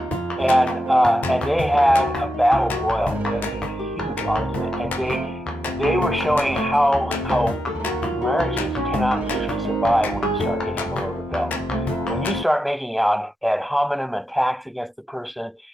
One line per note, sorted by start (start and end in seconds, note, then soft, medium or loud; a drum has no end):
0.00 0.11 F2 medium
0.00 0.12 D#4 medium
0.11 0.35 F2 medium
0.11 1.60 F2 medium
0.11 1.59 F4 medium
0.11 muted nylon-string guitar stroke medium
0.11 cajon bass medium
0.38 0.95 F2 medium
0.38 0.42 F3 soft
0.38 0.42 A3 soft
0.38 0.43 C4 soft
0.38 0.44 F4 soft
0.43 0.47 F3 medium
0.43 0.47 A3 medium
0.43 0.48 C4 medium
0.43 0.48 F4 medium
0.48 0.66 C3 medium
0.48 0.66 F3 medium
0.48 0.66 A3 medium
0.48 0.66 C4 medium
0.48 0.65 F4 medium
0.48 cajon slap loud
0.48 clap medium
0.66 0.84 A3 soft
0.66 0.84 C4 soft
0.66 0.84 F4 soft
0.66 cajon slap medium
0.66 clap soft
0.84 1.21 C3 medium
0.84 1.21 F3 medium
0.84 1.22 A3 medium
0.84 1.22 C4 medium
0.84 1.21 F4 medium
1.04 1.21 A2 medium
1.04 cajon bass medium
1.22 1.40 F2 medium
1.22 1.41 C3 medium
1.22 1.40 A3 soft
1.22 1.40 C4 soft
1.22 1.40 F4 soft
1.22 cajon bass loud
1.22 clap medium
1.40 1.58 D#2 medium
1.40 1.60 C#3 medium
1.40 muted nylon-string guitar stroke medium
1.40 cajon bass medium
1.59 1.83 D#2 medium
1.59 1.62 D#3 medium
1.59 2.70 D#3 medium
1.59 1.62 F#3 medium
1.59 1.63 A#3 medium
1.59 1.63 F4 medium
1.59 cajon bass medium
1.63 1.67 D#3 soft
1.63 1.67 F#3 soft
1.63 1.67 A#3 soft
1.63 1.67 F4 soft
1.68 1.71 D#3 soft
1.68 1.72 F#3 soft
1.68 1.72 A#3 soft
1.68 1.72 F4 medium
1.72 1.76 D#3 soft
1.72 1.76 F#3 medium
1.72 1.76 A#3 medium
1.72 1.76 F4 medium
1.77 1.95 D#3 medium
1.77 1.95 F#3 medium
1.77 1.95 A#3 medium
1.77 1.96 F4 medium
1.88 2.03 D#2 medium
1.96 2.31 F#3 soft
1.96 2.31 A#3 soft
1.96 2.34 F#4 medium
1.96 cajon slap medium
1.96 clap medium
2.06 2.45 D#2 medium
2.15 3.05 A#3 medium
2.15 2.34 D#4 soft
2.15 cajon bass medium
2.32 2.52 D#4 medium
2.32 muted nylon-string guitar stroke soft
2.52 2.75 C2 medium
2.52 2.70 F4 medium
2.69 2.87 D#3 soft
2.69 2.88 F3 medium
2.69 2.88 F#3 soft
2.69 2.87 A#3 soft
2.69 2.86 F4 soft
2.69 3.07 F#4 medium
2.69 cajon slap medium
2.69 clap medium
2.80 2.87 D#2 medium
2.87 3.04 A#1 medium
2.87 3.07 F#3 medium
2.87 3.05 F#3 soft
2.87 3.06 A#3 soft
2.87 3.06 F4 soft
3.05 3.30 G#1 medium
3.05 4.17 G#2 medium
3.05 3.09 G#3 medium
3.05 3.09 C4 medium
3.05 3.10 D#4 medium
3.05 3.10 A#4 medium
3.05 cajon bass medium
3.10 3.13 G#3 soft
3.10 3.13 C4 soft
3.10 3.14 D#4 soft
3.10 3.15 A#4 soft
3.14 3.18 G#3 soft
3.14 3.18 C4 soft
3.14 3.19 D#4 medium
3.14 3.19 A#4 soft
3.19 3.23 G#3 medium
3.19 3.23 C4 medium
3.19 3.23 D#4 medium
3.19 3.23 A#4 medium
3.24 3.42 G#3 medium
3.24 3.42 C4 medium
3.24 3.42 D#4 medium
3.24 3.41 A#4 medium
3.34 3.50 G#1 medium
3.42 3.79 C4 soft
3.42 3.79 D#4 soft
3.42 3.79 A#4 soft
3.42 3.79 A#4 medium
3.42 cajon slap loud
3.42 clap medium
3.52 3.92 G#1 medium
3.62 4.54 D#3 medium
3.62 cajon bass medium
3.79 3.98 G4 medium
3.79 muted nylon-string guitar stroke soft
3.98 4.22 F1 medium
3.98 4.16 G#4 medium
3.98 cajon slap soft
4.17 4.53 G#2 medium
4.17 4.35 G#3 soft
4.17 4.35 C4 soft
4.17 4.36 D#4 soft
4.17 4.54 A#4 medium
4.17 4.35 A#4 soft
4.17 cajon slap medium
4.17 clap medium
4.26 4.34 G#1 medium
4.36 4.52 C2 medium
4.36 4.54 C4 soft
4.36 4.54 D#4 soft
4.36 4.53 A#4 soft
4.36 cajon slap soft
4.54 6.01 F2 medium
4.54 4.72 C3 medium
4.54 4.72 F3 medium
4.54 4.72 A3 medium
4.54 6.00 A3 soft
4.54 4.72 C4 medium
4.54 5.12 C4 soft
4.54 4.71 F4 medium
4.54 5.83 F4 soft
4.54 cajon bass medium
4.72 4.96 A3 soft
4.72 4.96 C4 soft
4.72 4.97 F4 soft
4.82 4.98 F1 medium
4.91 cajon slap loud
4.91 clap medium
4.96 5.00 F3 soft
4.96 5.00 A3 soft
4.96 5.00 C4 soft
4.96 5.01 F4 soft
5.01 5.39 F1 medium
5.01 5.04 F3 medium
5.01 5.05 A3 medium
5.01 5.05 C4 soft
5.01 5.05 F4 medium
5.06 5.09 F3 medium
5.06 5.09 A3 medium
5.06 5.10 C4 medium
5.06 5.10 F4 medium
5.10 5.26 C3 medium
5.10 5.26 F3 medium
5.10 6.56 F3 medium
5.10 5.27 A3 medium
5.10 5.27 C4 medium
5.10 5.46 C4 soft
5.10 5.27 F4 medium
5.10 cajon bass medium
5.27 muted nylon-string guitar stroke medium
5.46 5.69 D#2 medium
5.46 7.48 C4 soft
5.46 cajon slap soft
5.64 5.99 C3 medium
5.64 5.82 F3 soft
5.64 5.83 A3 soft
5.64 5.83 C4 soft
5.64 5.81 F4 soft
5.64 cajon slap loud
5.64 clap medium
5.74 5.82 F1 medium
5.82 5.99 C2 medium
5.82 6.00 A3 soft
5.82 6.01 C4 soft
5.82 6.00 F4 soft
5.82 6.01 G#4 loud
6.01 6.25 F1 medium
6.01 7.48 F2 medium
6.01 6.18 C3 medium
6.01 6.19 F3 medium
6.01 6.19 A3 medium
6.01 6.19 C4 medium
6.01 6.18 F4 medium
6.01 6.18 A4 medium
6.01 cajon bass medium
6.18 6.41 A3 soft
6.18 6.41 C4 soft
6.18 6.41 F4 soft
6.18 6.36 A#4 medium
6.29 6.45 F1 medium
6.36 6.54 C5 medium
6.36 cajon slap medium
6.36 clap medium
6.42 6.45 F3 soft
6.42 6.46 A3 soft
6.42 6.46 C4 soft
6.42 6.46 F4 soft
6.46 6.86 F1 medium
6.46 6.50 F3 medium
6.46 6.50 A3 soft
6.46 6.50 C4 medium
6.46 6.50 F4 soft
6.51 6.54 F3 medium
6.51 6.55 A3 soft
6.51 6.55 C4 medium
6.51 6.55 F4 medium
6.51 6.73 C#5 loud
6.55 6.72 C3 medium
6.55 6.73 F3 medium
6.55 6.73 A3 medium
6.55 7.46 A3 medium
6.55 6.73 C4 medium
6.55 6.73 F4 medium
6.55 cajon bass medium
6.73 6.92 C5 medium
6.73 muted nylon-string guitar stroke medium
6.73 cajon slap soft
6.93 7.16 D#2 medium
6.93 7.11 F4 medium
6.93 cajon slap soft
7.09 7.29 C3 medium
7.09 7.28 F3 soft
7.09 7.28 A3 soft
7.09 7.28 C4 soft
7.09 7.26 F4 soft
7.09 7.29 A4 medium
7.09 cajon slap loud
7.09 clap medium
7.21 7.29 F1 medium
7.28 7.45 C#2 medium
7.28 7.48 C#3 medium
7.28 7.47 A3 soft
7.28 7.47 C4 soft
7.28 7.46 F4 soft
7.28 7.48 C5 loud
7.47 7.71 D#2 medium
7.47 8.93 D#3 medium
7.47 7.66 A#4 medium
7.47 muted nylon-string guitar stroke medium
7.47 cajon bass loud
7.65 7.74 F#3 soft
7.65 7.74 A#3 soft
7.65 7.74 F4 soft
7.65 7.85 A4 medium
7.75 7.90 D#2 medium
7.75 7.78 D#3 soft
7.75 7.78 F#3 soft
7.75 7.79 A#3 soft
7.75 7.79 F4 soft
7.79 7.82 D#3 medium
7.79 7.83 F#3 soft
7.79 7.83 A#3 medium
7.79 7.84 F4 medium
7.84 8.02 D#3 medium
7.84 8.02 F#3 medium
7.84 8.02 A#3 medium
7.84 8.01 F4 medium
7.84 8.03 F#4 medium
7.84 cajon slap medium
7.84 clap medium
7.93 8.32 D#2 medium
8.02 8.58 F#3 medium
8.02 8.19 F#3 soft
8.02 8.20 A#3 soft
8.02 8.20 F4 soft
8.02 8.21 F4 medium
8.02 cajon bass medium
8.20 8.57 D#3 medium
8.20 8.57 F#3 medium
8.20 8.57 A#3 medium
8.20 8.58 F4 medium
8.20 8.40 F#4 medium
8.20 cajon slap soft
8.39 8.63 C2 medium
8.39 8.57 F4 medium
8.57 8.76 F3 medium
8.57 8.76 D#4 medium
8.57 muted nylon-string guitar stroke soft
8.57 cajon slap loud
8.57 clap medium
8.66 8.74 D#2 medium
8.75 8.91 A#1 medium
8.75 8.95 F#3 medium
8.75 8.95 C#4 medium
8.93 9.17 G#1 medium
8.93 10.04 G#2 medium
8.93 9.12 C4 medium
8.93 muted nylon-string guitar stroke medium
8.93 cajon bass loud
9.12 9.16 C4 soft
9.12 9.31 D#4 medium
9.12 9.16 D#4 soft
9.12 9.16 A#4 soft
9.16 9.20 G#3 soft
9.16 9.20 C4 soft
9.16 9.20 D#4 soft
9.16 9.21 A#4 medium
9.20 9.37 G#1 medium
9.20 9.24 G#3 medium
9.20 9.24 C4 medium
9.20 9.25 D#4 medium
9.20 9.25 A#4 medium
9.25 9.28 G#3 medium
9.25 9.29 C4 medium
9.25 9.29 D#4 medium
9.25 9.30 A#4 medium
9.30 9.48 G#3 medium
9.30 9.48 C4 medium
9.30 9.48 D#4 medium
9.30 9.49 F4 loud
9.30 9.47 A#4 medium
9.30 cajon slap medium
9.30 clap medium
9.39 9.78 G#1 medium
9.48 10.41 D#3 medium
9.48 9.65 C4 soft
9.48 9.64 D4 medium
9.48 9.66 D#4 soft
9.48 9.67 A#4 soft
9.48 cajon bass medium
9.65 10.02 G#3 medium
9.65 10.02 C4 medium
9.65 9.85 D#4 loud
9.65 10.03 D#4 medium
9.65 10.02 A#4 medium
9.65 cajon slap soft
9.84 10.09 F1 medium
9.84 10.04 D4 medium
10.03 10.22 G#2 medium
10.03 10.22 F4 medium
10.03 muted nylon-string guitar stroke medium
10.03 cajon slap loud
10.03 clap medium
10.12 10.20 G#1 medium
10.21 10.37 G1 medium
10.21 10.41 G2 medium
10.21 10.39 G#4 loud
10.39 10.64 F1 loud
10.39 11.87 F2 medium
10.39 10.58 C3 medium
10.39 10.59 F3 medium
10.39 10.59 A3 medium
10.39 10.58 C4 medium
10.39 10.57 F4 medium
10.39 11.14 A4 loud
10.39 cajon bass loud
10.59 10.78 A3 soft
10.59 10.77 C4 soft
10.59 12.44 C4 soft
10.59 10.76 F4 soft
10.67 10.84 F1 medium
10.77 11.70 A3 soft
10.77 11.14 A3 soft
10.77 11.14 C4 soft
10.77 11.14 F4 soft
10.77 cajon slap medium
10.77 clap medium
10.86 11.26 F1 medium
10.96 12.43 F3 medium
10.96 cajon bass medium
11.14 muted nylon-string guitar stroke medium
11.14 cajon slap soft
11.31 11.56 D#2 medium
11.31 cajon slap soft
11.50 11.87 C3 medium
11.50 11.69 F3 soft
11.50 11.69 A3 soft
11.50 11.69 C4 soft
11.50 11.68 F4 soft
11.50 cajon slap loud
11.50 clap medium
11.60 11.68 F1 medium
11.69 11.85 C2 medium
11.69 11.87 A3 soft
11.69 11.88 C4 soft
11.69 11.87 F4 medium
11.87 12.11 F1 medium
11.87 12.44 F2 medium
11.87 12.06 C3 medium
11.87 12.06 F3 medium
11.87 12.06 A3 medium
11.87 12.05 C4 medium
11.87 12.04 F4 medium
11.87 12.07 A4 medium
11.87 cajon bass loud
12.05 12.25 A3 soft
12.05 12.24 C4 soft
12.05 12.24 F4 soft
12.05 12.26 A#4 medium
12.15 12.31 F1 medium
12.25 12.44 A3 soft
12.25 12.44 C4 soft
12.25 12.44 F4 soft
12.25 12.44 C5 loud
12.25 cajon slap medium
12.25 clap medium
12.33 12.44 F1 medium